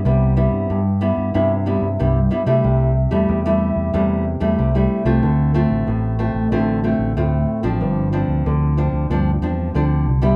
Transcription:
<<
  \new Staff \with { instrumentName = "Nylon-string guitar" } { \time 4/4 \key c \major \tempo 4 = 93 << { <g b e'>8 <g b e'>8. r16 <g b e'>8 <g b e'>16 r16 <g b e'>16 r16 <g b e'>16 r16 <g b e'>16 <g a e'>16~ | <g a e'>8 r16 <g a e'>8 <g a e'>8. <g a e'>8 r16 <g a e'>8 <g a e'>8 <a c' f'>16~ | <a c' f'>8 <a c' f'>4 <a c' f'>8 <a c' f'>8 <a c' f'>8 <a c' f'>8. <f c' d'>16~ | <f c' d'>8 <f c' d'>4 <f c' d'>8 <f c' d'>16 r16 <f c' d'>8 <f c' d'>8 r16 <g b e'>16 | } \\ { c4 g,4 c4 g,4 | c4 c4 c4 c4 | d4 a,4 d4 a,4 | g,4 d4 g,4 d4 | } >> }
  \new Staff \with { instrumentName = "Fingered electric bass" } { \clef bass \time 4/4 \key c \major c,8. g,16 g,8. g,16 g,8. g,16 c,8 r16 c16 | c,8. e,16 e,8. e,16 e,8. e,16 c,8 r16 c,16 | d,8. a,,16 a,,8. a,,16 a,,8. a,,16 d,8 r16 a,,16 | g,,8. d,16 d,8. d,16 d,8 e,8 d,8 c,8 | }
>>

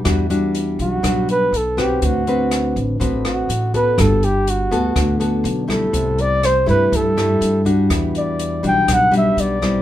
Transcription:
<<
  \new Staff \with { instrumentName = "Flugelhorn" } { \time 4/4 \key e \minor \tempo 4 = 122 r4. fis'4 b'8 a'8 g'8 | fis'4. r4 fis'4 b'8 | a'8 g'8 fis'4. r4 a'8~ | a'8 d''8 c''8 b'8 a'4. r8 |
r8 d''4 g''8 fis''8 e''8 d''4 | }
  \new Staff \with { instrumentName = "Nylon-string guitar" } { \time 4/4 \key e \minor << { <g d' fis'>8 <g d' fis'>4. <g d' fis'>4 r8 <c' fis' b'>8~ | <c' fis' b'>8 <c' fis' b'>4. <c' fis' b'>4 r8 <b fis' a'>8~ | <b fis' a'>8 r4 <b fis' a'>4 <b fis' a'>4 <g a e'>8~ | <g a e'>4. <g a e'>4 <g a e'>4 <g d' fis'>8~ |
<g d' fis'>4. <g d' fis'>4 <g d' fis'>4 <g c' e'>8 | } \\ { e2 b,2 | d2 a,2 | g2 d2 | c2 g,2 |
e2 b,2 | } >> }
  \new Staff \with { instrumentName = "Upright bass" } { \clef bass \time 4/4 \key e \minor e,4. b,,8 b,,4 b,,4 | d,4. a,,8 a,,4 a,,4 | g,,4. d,8 d,4 b,,4 | c,4. g,8 g,4 g,4 |
e,4. b,,8 b,,4 b,,4 | }
  \new DrumStaff \with { instrumentName = "Drums" } \drummode { \time 4/4 <hh bd ss>8 hh8 hh8 <hh bd>8 <hh bd ss>8 hh8 hh8 <hh bd ss>8 | <hh bd>8 hh8 <hh ss>8 <hh bd>8 <hh bd>8 <hh ss>8 hh8 <hh bd>8 | <hh bd ss>8 hh8 hh8 <hh bd>8 <hh bd ss>8 hh8 hh8 <hh bd ss>8 | <hh bd>8 hh8 <hh ss>8 <hh bd>8 <hh bd>8 <hh ss>8 hh8 <hh bd>8 |
<hh bd ss>8 hh8 hh8 <hh bd>8 <hh bd ss>8 hh8 hh8 <hh bd ss>8 | }
>>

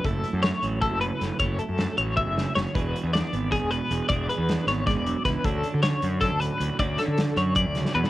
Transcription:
<<
  \new Staff \with { instrumentName = "Clean electric guitar" } { \time 7/8 \key e \mixolydian \tempo 4 = 156 a'4 cis''4 a'8 b'4 | cis''8 a'4 cis''8 e''4 cis''8 | b'4 d''4 gis'8 b'4 | d''8 b'4 cis''8 d''4 b'8 |
a'4 cis''4 a'8 b'4 | d''8 a'4 cis''8 d''4 b'8 | }
  \new Staff \with { instrumentName = "Clean electric guitar" } { \time 7/8 \key e \mixolydian << { <a e' a'>8 e'8 a4 e'4 a'8 | <a e' a'>8 e'8 a2~ a8 | <d' gis'>8 fis'16 gis'16 d'4 gis'4 gis'8 | <d' gis'>8 gis'8 d'2~ d'8 |
<cis' d' fis'>8 d'8 cis'4 d'4 fis'8 | <cis' d' fis'>8 d'2. | } \\ { fis,4. fis4 cis4 | fis,4. fis8 b,8 cis8 d8 | e4. b4 b,4 | e4. b8 gis8 fis8 e8 |
d4. fis4 a,4 | d4. fis8 d8 cis8 b,8 | } >> }
  \new Staff \with { instrumentName = "Fingered electric bass" } { \clef bass \time 7/8 \key e \mixolydian fis,,8 r16 fis,8 r16 a,,8. fis,,8 r16 fis,,16 r16 | fis,,8 r16 fis,8 r16 a,,8. fis,,8 r16 fis,,16 r16 | e,,8 r16 e,8 r16 gis,,8. e,,8 r16 e,,16 r16 | e,,8 r16 e,8 r16 gis,,8. e,,8 r16 cis,16 r16 |
d,8 r16 d8 r16 fis,8. d,8 r16 d,16 r16 | d,8 r16 d8 r16 fis,8. d,8 r16 e,16 r16 | }
  \new DrumStaff \with { instrumentName = "Drums" } \drummode { \time 7/8 <hh bd>8 hh8 <hh sn>8 hh8 <hh bd>8 hh8 <hh sn>8 | <hh bd>8 hh8 <hh sn>8 hh8 bd8 sn8 sn8 | <hh bd>8 hh8 <hh sn>8 hh8 <hh bd sn>8 hh8 hh8 | <hh bd>8 hh8 <hh sn>8 <hh sn>8 <hh bd sn>8 hh8 <hh bd sn>8 |
<hh bd>8 hh8 <hh sn>8 hh8 <hh bd>8 hh8 hh8 | <hh bd>8 <hh sn>8 <hh sn>8 hh8 <hh bd>8 <hh sn>16 sn8 sn16 | }
>>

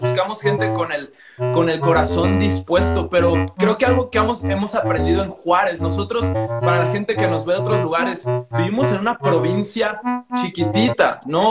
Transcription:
\new Staff \with { instrumentName = "Bass clarinet" } { \clef bass \time 4/4 \key b \mixolydian \tempo 4 = 109 b,16 r8 cis16 a,8 r4 b,8 r16 cis16 e,16 eis,16 | fis,8. r16 e,8 r16 fis,16 fis,16 r16 fis16 r16 fis,16 r16 eis,16 r16 | fis,16 r8 a,16 e,8 r4 fis,8 r16 fis,16 a,16 ais,16 | b,8. r16 a,8 r16 b,16 b,16 r16 b16 r16 b,16 r16 ais,16 r16 |
b,16 r8 cis16 b,8 r8. b16 r16 b16 r16 gis,16 a,16 ais,16 | }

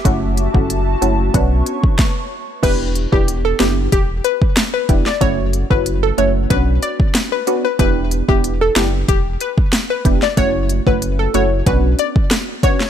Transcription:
<<
  \new Staff \with { instrumentName = "Analog synth pad" } { \time 4/4 \key e \dorian \tempo 4 = 93 <fis' e'' a''>2 <b' cis'' cis'''>4 r4 | r1 | r1 | r1 |
r1 | }
  \new Staff \with { instrumentName = "Synth pluck" } { \time 4/4 \key e \dorian r1 | b'8 r16 g'16 r16 a'16 g'16 r16 g'16 r16 b'16 r8 b'16 r16 d''16 | cis''8 r16 b'16 r16 a'16 cis''16 r16 b'16 r16 d''16 r8 b'16 r16 b'16 | b'8 r16 g'16 r16 a'16 g'16 r16 g'16 r16 b'16 r8 b'16 r16 d''16 |
cis''8 r16 b'16 r16 a'16 cis''16 r16 b'16 r16 d''16 r8. cis''16 r16 | }
  \new Staff \with { instrumentName = "Synth stab" } { \time 4/4 \key e \dorian <a cis' e' fis'>8. <a cis' e' fis'>8. <a cis' e' fis'>8 <b cis' d' fis'>4 r4 | <b d' e' g'>8. <b d' e' g'>8. <b d' e' g'>8 r4. <b d' e' g'>16 r16 | <a cis' e' fis'>8. <a cis' e' fis'>8. <a cis' e' fis'>8 <b cis' d' fis'>4. <b cis' d' fis'>16 r16 | <b d' e' g'>8. <b d' e' g'>8. <b d' e' g'>8 r4. <b d' e' g'>16 r16 |
<a cis' e' fis'>8. <a cis' e' fis'>8. <a cis' e' fis'>8 <b cis' d' fis'>4. <b cis' d' fis'>16 r16 | }
  \new Staff \with { instrumentName = "Sub bass" } { \clef bass \time 4/4 \key e \dorian fis,,8. fis,,8. fis,,8 b,,8 r4. | e,,8. e,,8. fis,,8 e,,8 r4 e,,16 r16 | fis,,8. fis,,8. fis,,8 b,,8 r4. | e,,8. e,,8. fis,,8 e,,8 r4 e,,16 r16 |
fis,,8. fis,,8. fis,,8 b,,8 r4. | }
  \new DrumStaff \with { instrumentName = "Drums" } \drummode { \time 4/4 <hh bd>8 hh16 bd16 hh8 hh8 <hh bd>8 hh16 bd16 <bd sn>4 | <cymc hh bd>8 hh16 bd16 hh8 <hh sn>8 <hh bd>8 hh16 bd16 <hh sn>8 <hh bd>16 sn16 | <hh bd>8 hh16 bd16 hh8 hh8 <hh bd>8 hh16 bd16 <hh sn>8 hh8 | <hh bd>8 hh16 bd16 hh8 <hh sn>8 <hh bd>8 hh16 bd16 <hh sn>8 <hh bd>16 sn16 |
<hh bd>8 hh16 bd16 hh8 hh8 <hh bd>8 hh16 bd16 <hh ss sn>8 <hh bd>16 sn16 | }
>>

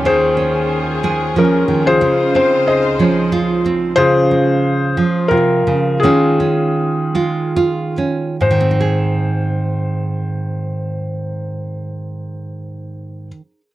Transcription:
<<
  \new Staff \with { instrumentName = "Felt piano" } { \time 3/4 \key aes \major \tempo 4 = 84 << { c''2 bes'8. c''16~ | c''8 c''8 ees''4. r8 | c''2 bes'4 | aes'2~ aes'8 r8 |
c''2.~ | c''2. | } \\ { aes'2 des'8. <f' aes'>16~ | <f' aes'>4 <aes' c''>4. r8 | <f' aes'>2 f'4 | <des' f'>2~ <des' f'>8 r8 |
r2. | r2. | } >> }
  \new Staff \with { instrumentName = "String section" } { \time 3/4 \key aes \major <ees, ees des' f' aes'>2. | <des, des ees' f' c''>2. | r2. | r2. |
r2. | r2. | }
  \new Staff \with { instrumentName = "Nylon-string guitar" } { \clef bass \time 3/4 \key aes \major << { r8 des'4 aes'4. | r8 c'4 des'8 f'8 c'8 | r8 aes2~ aes8 | <aes des' f'>8 des'4 f'8 f'8 des'8 |
<ees c' ees' aes'>2.~ | <ees c' ees' aes'>2. | } \\ { ees4. aes8 f8 ees8 | des4. f4. | des4. f8 c8 des8 | ees4. aes4. |
aes,2.~ | aes,2. | } >> }
>>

